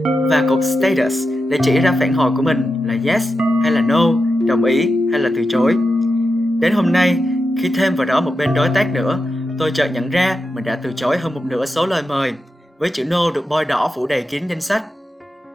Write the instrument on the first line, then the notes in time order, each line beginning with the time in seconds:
bronze metallophone
0.05 C4 C5
0.80 G4
1.59 C3 C4
2.45 A#3
3.39 A#3
4.41 F4
5.53 A#3
6.81 C4
8.44 C3 C4